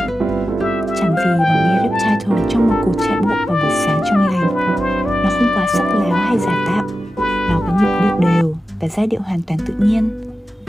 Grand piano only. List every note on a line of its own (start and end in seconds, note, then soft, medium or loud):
0.20 0.40 G3 medium
0.20 0.41 C4 medium
0.20 0.40 E4 medium
0.20 0.41 F4 medium
0.20 0.41 B4 medium
0.48 1.30 G3 medium
0.48 1.30 C4 medium
0.48 1.30 E4 medium
0.48 1.30 F4 medium
0.48 1.30 A4 medium
1.53 2.14 G3 medium
1.53 2.14 C4 medium
1.53 2.14 E4 medium
1.53 2.14 F4 medium
1.53 2.14 A4 medium
2.30 2.51 A3 medium
2.30 2.51 C4 medium
2.30 2.51 D4 medium
2.30 2.51 F4 medium
2.30 2.51 A#4 medium
2.57 3.40 C4 medium
2.57 3.40 D4 medium
2.57 3.40 F4 medium
2.57 3.40 A4 medium
2.57 3.40 A#4 loud
3.63 4.24 A3 medium
3.63 4.24 C4 medium
3.63 4.24 D4 medium
3.63 4.24 F4 medium
3.63 4.24 G4 medium
4.42 4.62 F#3 medium
4.42 4.62 C4 medium
4.42 4.62 D4 medium
4.42 4.62 E4 medium
4.42 4.62 B4 medium
4.67 5.50 F#3 medium
4.67 5.50 C4 medium
4.67 5.50 D4 medium
4.67 5.50 E4 medium
4.67 5.51 B4 medium
5.73 6.35 F#3 medium
5.73 6.35 C4 medium
5.73 6.35 D4 medium
5.73 6.35 E4 medium
5.73 6.35 B4 medium
5.85 6.09 E5 medium
6.11 6.35 A5 medium
6.37 7.01 G3 medium
6.37 7.01 B3 medium
6.37 7.01 D4 medium
6.37 7.01 F#4 soft
6.37 7.01 A4 medium
7.18 7.69 G3 medium
7.18 7.69 B3 medium
7.18 7.69 D4 soft
7.18 7.69 F#4 soft
7.18 7.69 A4 medium
7.83 8.35 G3 medium
7.83 8.35 B3 medium
7.83 8.35 D4 medium
7.83 8.35 B4 medium
7.83 8.35 F#5 medium